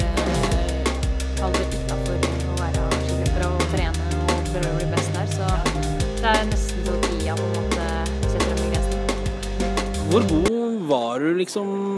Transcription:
Already playing: sub bass C2, tine electric piano G3 G4 C5 D5 F5
0.00 kick, closed hi-hat, ride
0.17 snare, closed hi-hat, ride
0.26 tine electric piano G3 G4 C5 F5, snare, closed hi-hat, high tom, ride
0.30 snare, ride
0.34 sub bass F1, open hi-hat, mid tom
0.43 snare, ride
0.50 sub bass C2, tine electric piano C3 C4 A#4 D#5, kick, closed hi-hat, ride, ride bell
0.69 closed hi-hat, ride, ride bell
0.86 snare, closed hi-hat, ride, ride bell
0.95 closed hi-hat
1.03 kick, closed hi-hat, ride, ride bell
1.20 closed hi-hat, ride, ride bell
1.36 tine electric piano C3 C4 A#4 D#5, closed hi-hat, ride, ride bell
1.47 ride
1.54 snare, closed hi-hat, ride, ride bell
1.63 closed hi-hat
1.72 sub bass G1, open hi-hat, ride, ride bell
1.81 sub bass G1, ride
1.87 tine electric piano C3 C4 A#4 D5, closed hi-hat, ride, ride bell
2.06 closed hi-hat, ride, ride bell
2.15 sub bass D#2
2.23 snare, closed hi-hat, ride, ride bell
2.32 snare, closed hi-hat
2.40 closed hi-hat, ride, ride bell
2.57 closed hi-hat, ride, ride bell
2.74 sub bass G1, tine electric piano C3 C4 A#4 D#5, kick, closed hi-hat, ride, ride bell
2.92 sub bass D#2, snare, closed hi-hat, ride, ride bell
3.01 closed hi-hat
3.08 tine electric piano C3 C4 A#4 D#5, open hi-hat, ride, ride bell
3.18 sub bass F2
3.24 sub bass D#2, tine electric piano D#3 D4 G4 F5, kick, closed hi-hat, ride, ride bell
3.42 closed hi-hat, ride, ride bell
3.60 snare, closed hi-hat, ride, ride bell
3.69 closed hi-hat
3.77 kick, closed hi-hat, ride, ride bell
3.94 closed hi-hat, ride, ride bell
4.10 tine electric piano D#3 D4 G4 F5, closed hi-hat, ride, ride bell
4.21 ride
4.28 snare, closed hi-hat, ride, ride bell
4.38 closed hi-hat
4.45 sub bass A#1, open hi-hat, ride, ride bell
4.54 sub bass D#1, ride
4.61 tine electric piano D3 D#3 G4 D#5, closed hi-hat, ride, ride bell
4.80 closed hi-hat, ride, ride bell
4.89 sub bass G2
4.97 snare, closed hi-hat, ride, ride bell
5.06 snare, closed hi-hat
5.14 closed hi-hat, ride, ride bell
5.31 closed hi-hat, ride, ride bell
5.48 sub bass D#1, kick, closed hi-hat, ride, ride bell
5.65 sub bass A#1, snare, closed hi-hat, ride, ride bell
5.74 tine electric piano D#3 D4 G4 F5, closed hi-hat
5.82 open hi-hat, ride, ride bell
5.92 sub bass D#1
5.99 sub bass G#1, tine electric piano G#3 G4 A#4 C5, kick, closed hi-hat, ride, ride bell
6.17 closed hi-hat, ride, ride bell
6.34 snare, closed hi-hat, ride, ride bell
6.44 closed hi-hat
6.52 kick, closed hi-hat, ride, ride bell
6.69 closed hi-hat, ride, ride bell
6.84 tine electric piano G#3 G4 A#4 C5, closed hi-hat, ride, ride bell
6.94 ride
7.03 snare, closed hi-hat, ride, ride bell
7.12 closed hi-hat
7.20 sub bass D#2, open hi-hat, ride, ride bell
7.29 sub bass G#2, ride
7.36 tine electric piano G#3 G4 A#4 C5, closed hi-hat, ride, ride bell
7.54 closed hi-hat, ride, ride bell
7.63 sub bass C2
7.72 snare, closed hi-hat, ride, ride bell
7.81 snare, closed hi-hat
7.88 closed hi-hat, ride, ride bell
8.06 closed hi-hat, ride, ride bell
8.22 sub bass G#2, tine electric piano G#3 G4 A#4 C5, kick, closed hi-hat, ride, ride bell
8.40 sub bass C2, snare, closed hi-hat, ride, ride bell
8.49 closed hi-hat
8.56 tine electric piano G#3 G4 A#4 C5, open hi-hat, ride, ride bell
8.66 sub bass C2
8.73 sub bass G1, tine electric piano G3 G4 C5 F5, kick, closed hi-hat, ride, ride bell
8.91 closed hi-hat, ride, ride bell
9.09 snare, closed hi-hat, ride, ride bell
9.18 closed hi-hat
9.26 kick, closed hi-hat, ride, ride bell
9.43 closed hi-hat, ride, ride bell
9.59 tine electric piano G3 G4 C5 F5, snare, closed hi-hat, ride, ride bell
9.77 snare, closed hi-hat, ride, ride bell
9.86 closed hi-hat
9.94 sub bass D2, open hi-hat, ride, ride bell
10.04 sub bass G2
10.10 tine electric piano G3 G4 C5 D5, closed hi-hat, ride, ride bell
10.20 snare
10.29 kick, closed hi-hat, ride, ride bell
10.38 sub bass C2

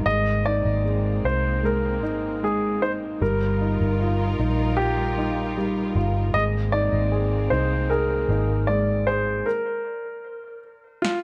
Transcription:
0.06 fingered electric bass G#1, string section G#3 A#3 C4, upright piano G#3, grand piano D#5
0.46 upright piano D#4, grand piano D5
0.65 fingered electric bass G#1
0.85 upright piano G#3
1.24 fingered electric bass C2, upright piano D#4, grand piano C5
1.63 upright piano G#3, grand piano A#4
2.03 fingered electric bass G#1, upright piano D#4
2.43 upright piano G#3, grand piano G#4
2.82 upright piano D#4, grand piano C5
3.21 fingered electric bass G1, upright piano G3, string section G3 D#4 F4 A#4, grand piano A#4
3.61 upright piano D#4
3.81 fingered electric bass G1
4.00 upright piano F4
4.39 fingered electric bass A#1, upright piano D#4
4.77 upright piano F4, grand piano G4
5.18 upright piano D#4
5.57 upright piano G3
5.95 fingered electric bass G1, upright piano F4
6.34 fingered electric bass G#1, string section G#3 A#3 C4, upright piano G#3, grand piano D#5
6.72 upright piano D#4, grand piano D5
6.92 fingered electric bass G#1
7.12 upright piano G#4
7.50 fingered electric bass C2, upright piano D#4, grand piano C5
7.90 upright piano G#4, grand piano A#4
8.28 fingered electric bass G#1, upright piano D#4
8.67 upright piano G#3, grand piano D5
9.07 upright piano G#4, grand piano C5
9.46 grand piano A#4
11.02 grand piano F4, snare

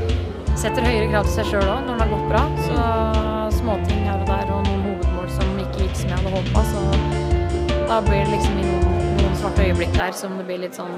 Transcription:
Already playing: fingered electric bass F2, clean electric guitar F3 A3 F4
0.09 clean electric guitar C4, kick, snare, closed hi-hat
0.29 clean electric guitar A3
0.45 fingered electric bass D2, steel-string acoustic guitar D3 A3 D4 F4 A4, clean electric guitar D3 F4, kick, closed hi-hat
0.67 clean electric guitar D4 A4
0.77 fingered electric bass D2
0.85 clean electric guitar F4 B4, kick, snare, closed hi-hat
1.05 clean electric guitar D4
1.22 fingered electric bass F2, steel-string acoustic guitar A3 D4 F4 A4, clean electric guitar A3 C5, kick, closed hi-hat
1.42 fingered electric bass D2, steel-string acoustic guitar D4 F4 A4, clean electric guitar F4 B4
1.61 clean electric guitar C4 B4, kick, snare, closed hi-hat
1.71 clean electric guitar D4
1.81 clean electric guitar A3
1.98 fingered electric bass D2, steel-string acoustic guitar D3 A3 D4 F4 A4, clean electric guitar D3 F4 A4, kick, closed hi-hat
2.19 clean electric guitar D4
2.28 fingered electric bass D2
2.37 clean electric guitar F4, kick, snare, closed hi-hat
2.57 clean electric guitar D4 A4
2.75 fingered electric bass F2, steel-string acoustic guitar A3 D4 F4 A4, clean electric guitar A3, kick, closed hi-hat
2.94 fingered electric bass D2, steel-string acoustic guitar D4 F4 A4, clean electric guitar F4
3.14 clean electric guitar D4, kick, snare, closed hi-hat
3.34 clean electric guitar A3
3.49 fingered electric bass F2, steel-string acoustic guitar F3 A3 C4 E4 A4, clean electric guitar F3 E4, kick, closed hi-hat
3.70 clean electric guitar C4 F4
3.81 fingered electric bass F2
3.89 clean electric guitar E4 G4, kick, snare, closed hi-hat
4.09 clean electric guitar C4
4.26 fingered electric bass A2, steel-string acoustic guitar A3 C4 E4 A4, clean electric guitar A3 A4, kick, closed hi-hat
4.45 fingered electric bass F2, steel-string acoustic guitar C4 E4 A4, clean electric guitar E4
4.65 clean electric guitar C4 G4, kick, snare, closed hi-hat
4.84 clean electric guitar A3 F4
5.02 fingered electric bass C2, steel-string acoustic guitar C3 E3 G3 C4 E4 C5, clean electric guitar C3 E4, kick, closed hi-hat
5.23 clean electric guitar C4
5.33 fingered electric bass C2
5.41 clean electric guitar E4, kick, snare, closed hi-hat
5.61 clean electric guitar C4
5.78 fingered electric bass E2, clean electric guitar E3, steel-string acoustic guitar G3 C4 E4 C5, kick, snare, closed hi-hat
5.89 snare
5.98 fingered electric bass C2, steel-string acoustic guitar G3 C4 E4 C5, clean electric guitar E4, snare
6.08 snare
6.17 fingered electric bass G1, clean electric guitar C4, kick, snare, closed hi-hat
6.27 snare
6.36 fingered electric bass B1, clean electric guitar G3, snare
6.46 snare
6.55 fingered electric bass D2, clean electric guitar D3, steel-string acoustic guitar D3 A3 D4 F4 A4, kick, closed hi-hat, crash
6.74 clean electric guitar A3, steel-string acoustic guitar D4 F4 A4, open hi-hat
6.84 fingered electric bass D2
6.92 steel-string acoustic guitar D3 A3 D4 F4 A4, clean electric guitar D4, kick, snare, closed hi-hat
7.12 steel-string acoustic guitar D4 F4 A4, clean electric guitar F4, open hi-hat
7.30 fingered electric bass F2, steel-string acoustic guitar A3 D4 F4 A4, clean electric guitar A3 F4, kick, closed hi-hat
7.49 fingered electric bass D2, steel-string acoustic guitar D4 F4 A4, clean electric guitar F4, open hi-hat
7.67 steel-string acoustic guitar D3 A3 D4 F4 A4, clean electric guitar C4 D5, kick, snare, closed hi-hat
7.79 clean electric guitar D4
7.86 steel-string acoustic guitar D4 F4 A4, clean electric guitar F4 B4, open hi-hat
8.06 fingered electric bass D2, steel-string acoustic guitar D3 A3 D4 F4 A4, clean electric guitar D3 A4, kick, closed hi-hat
8.24 clean electric guitar A3, steel-string acoustic guitar D4 F4 A4, open hi-hat
8.36 fingered electric bass D2
8.43 steel-string acoustic guitar D3 A3 D4 F4 A4, clean electric guitar D4 G4, kick, snare, closed hi-hat
8.61 steel-string acoustic guitar D4 F4 A4, clean electric guitar F4, open hi-hat
8.81 fingered electric bass F2, steel-string acoustic guitar A3 D4 F4 A4, clean electric guitar A3, kick, closed hi-hat
9.00 fingered electric bass D2, steel-string acoustic guitar D4 F4 A4, clean electric guitar F4, open hi-hat
9.19 steel-string acoustic guitar D3 A3 D4 F4 A4, clean electric guitar D4, kick, snare, closed hi-hat
9.37 steel-string acoustic guitar D4 F4 A4, clean electric guitar F4, open hi-hat
9.55 fingered electric bass F2, steel-string acoustic guitar F3 A3 C4 E4 A4, clean electric guitar F3, kick, closed hi-hat
9.75 clean electric guitar A3, steel-string acoustic guitar C4 E4 A4, open hi-hat
9.85 fingered electric bass F2
9.93 steel-string acoustic guitar F3 A3 C4 E4 A4, clean electric guitar C4, kick, snare, closed hi-hat

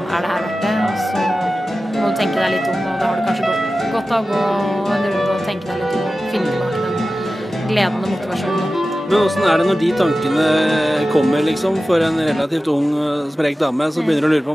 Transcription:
Already playing: clarinet F#4
0.08 upright bass F#2, steel-string acoustic guitar E3 G3 D4 E4 B4, clarinet B4
0.24 clarinet D5, muted upright bass stroke
0.35 upright bass G2, steel-string acoustic guitar E3 G3 D4 E4 B4, clarinet E5
0.62 upright bass A2, steel-string acoustic guitar E3 G3 D4 E4 B4
0.79 clarinet F#5
0.88 upright bass G2, steel-string acoustic guitar E3 G3 D4 E4 B4, clarinet G5
0.99 clarinet F#5
1.07 clarinet G5
1.15 upright bass F#2, steel-string acoustic guitar E3 G3 D4 E4 B4, clarinet A5
1.29 clarinet F#5, muted upright bass stroke
1.41 upright bass E2, steel-string acoustic guitar E3 G3 D4 E4 B4
1.67 upright bass D2, steel-string acoustic guitar E3 G3 D4 E4 B4
1.93 upright bass C#2, steel-string acoustic guitar E3 G3 C#4 E4 A4, clarinet F5
2.20 upright bass A1, steel-string acoustic guitar E3 G3 C#4 E4 A4, clarinet G5
2.36 clarinet E5
2.46 upright bass B1, steel-string acoustic guitar E3 G3 C#4 E4 A4
2.61 clarinet F5
2.73 upright bass C#2, steel-string acoustic guitar E3 G3 C#4 E4 A4, clarinet G5
2.99 upright bass D2, steel-string acoustic guitar D3 A3 C4 F#4 A4, clarinet F5
3.26 upright bass B1, steel-string acoustic guitar D3 A3 C4 F#4 A4, clarinet F#5
3.43 clarinet E5
3.52 upright bass A1, steel-string acoustic guitar E3 G3 C#4 E4 A4
3.69 clarinet F5
3.79 upright bass C#2, steel-string acoustic guitar E3 G3 C#4 E4 A4, clarinet G5
4.05 upright bass D2, steel-string acoustic guitar D3 A3 C4 F#4 A4
4.22 violin F#4, clarinet A4
4.32 upright bass E2, steel-string acoustic guitar D3 A3 C4 F#4 A4
4.48 violin D4, clarinet F#4
4.59 upright bass F#2, steel-string acoustic guitar D3 A3 C4 F#4 A4
4.85 upright bass A2, steel-string acoustic guitar D3 A3 C4 F#4 A4, violin A4
4.89 clarinet D5
5.00 muted upright bass stroke
5.11 upright bass G2, steel-string acoustic guitar D3 F3 B3 D4 G4, violin B4, clarinet D5
5.38 upright bass F#2, steel-string acoustic guitar D3 F3 B3 D4 G4
5.64 upright bass F2, steel-string acoustic guitar D3 F3 B3 D4 G4, violin G4, clarinet B4
5.80 violin G4, clarinet B4
5.91 upright bass E2, steel-string acoustic guitar D3 F3 B3 D4 G4
6.06 violin A4, clarinet C5
6.17 upright bass D2, steel-string acoustic guitar D3 A3 C4 F#4 A4
6.33 violin F#4, clarinet B4
6.44 upright bass C2, steel-string acoustic guitar D3 A3 C4 F#4 A4
6.71 upright bass A1, steel-string acoustic guitar D3 A3 C4 F#4 A4, violin F#4, clarinet A4
6.96 upright bass B1, steel-string acoustic guitar D3 A3 C4 F#4 A4
7.24 upright bass A1, steel-string acoustic guitar E3 G3 C4 E4 A4
7.50 upright bass C2, steel-string acoustic guitar E3 G3 C4 E4 A4
7.76 upright bass D2, steel-string acoustic guitar D3 A3 C4 F#4 A4
8.04 upright bass F#2, steel-string acoustic guitar D3 A3 C4 F#4 A4
8.30 upright bass G2, steel-string acoustic guitar D3 F3 B3 D4 G4
8.44 violin D4, clarinet G4, muted upright bass stroke
8.56 upright bass E2, steel-string acoustic guitar D3 F3 B3 D4 G4
8.71 violin D4, clarinet F4
8.82 upright bass F2, steel-string acoustic guitar D3 F3 B3 D4 G4
9.08 upright bass G2, steel-string acoustic guitar D3 F3 B3 D4 G4, violin B4, clarinet D5
9.35 upright bass F#2, steel-string acoustic guitar D3 A3 C4 F#4 A4, violin A4, clarinet D5
9.62 upright bass D2, steel-string acoustic guitar D3 A3 C4 F#4 A4
9.87 upright bass C2, steel-string acoustic guitar D3 A3 C4 F#4 A4, violin F#4, clarinet B4
10.03 violin F#4, clarinet A4
10.15 upright bass A1, steel-string acoustic guitar D3 A3 C4 F#4 A4
10.30 violin F#4, clarinet B4
10.42 upright bass D2, steel-string acoustic guitar D3 A3 C4 F#4 A4
10.57 violin A4, clarinet C5
10.68 upright bass B1, steel-string acoustic guitar D3 A3 C4 F#4 A4
10.95 upright bass A1, steel-string acoustic guitar D3 A3 C4 F#4 A4, violin F#4, clarinet A4
11.21 upright bass E1, steel-string acoustic guitar D3 A3 C4 F#4 A4
11.47 upright bass F#1, steel-string acoustic guitar C3 E3 A3 E4 F#4
11.74 upright bass A1, steel-string acoustic guitar C3 E3 A3 E4 F#4
12.00 upright bass B1, steel-string acoustic guitar B2 F#3 A3 D#4 F#4
12.27 upright bass D#2, steel-string acoustic guitar B2 F#3 A3 D#4 F#4

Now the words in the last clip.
Er det her verdt det? Og så må du tenke deg litt om, og det har du kanskje godt, godt av å gå en runde og tenke deg litt om og finne tilbake den gleden og motivasjonen nå. Men åssen er det når de tankene kommer, liksom, for en relativt ung, eh, sprek dame, så begynner du å lure på